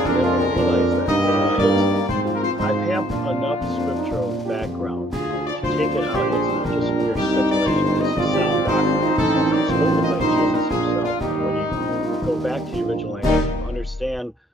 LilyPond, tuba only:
\new Staff \with { instrumentName = "Tuba" } { \clef bass \time 6/8 \key ees \major \tempo 4. = 118 f,4. f,4. | g,4. g,4. | aes,4. aes,4. | bes,4. f,4. |
bes,4. f,4. | d,4. d,4. | bes,,4. bes,,4. | c,4. g,,4. |
aes,,4. aes,,4. | a,,4. a,,4. | bes,,4. bes,,4. | ees,4. bes,,4. |
ees,4. bes,,4. | ees,8 r2 r8 | }